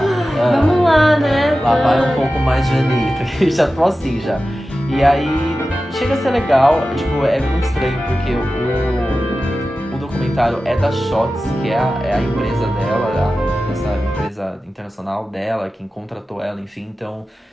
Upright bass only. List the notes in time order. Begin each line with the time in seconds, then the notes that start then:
Already playing: A2
0.28 C3
0.61 G2
0.96 A2
1.29 F2
1.63 D#2
1.98 D2
2.31 C2
2.65 A#1
2.99 C2
3.10 A#1
3.21 G1
3.32 D2
3.66 E2
4.00 B1
4.34 A1
4.56 muted upright bass stroke
4.68 C#2
5.02 D2
5.35 E2
5.69 F2
6.04 G2
6.37 F2
6.71 E2
7.05 D2
7.27 muted upright bass stroke
7.39 C2
7.72 G1
8.07 F1
8.41 G1
8.63 muted upright bass stroke
8.74 B1
9.08 C2
9.42 F2
9.64 muted upright bass stroke
9.76 E2
10.10 D2
10.43 E2
10.77 G2
11.11 E2
11.45 D2
11.79 C2
12.12 A#1
12.46 A1
12.80 G1
13.13 F1
13.47 A1
13.80 C2
14.14 D2
14.24 C2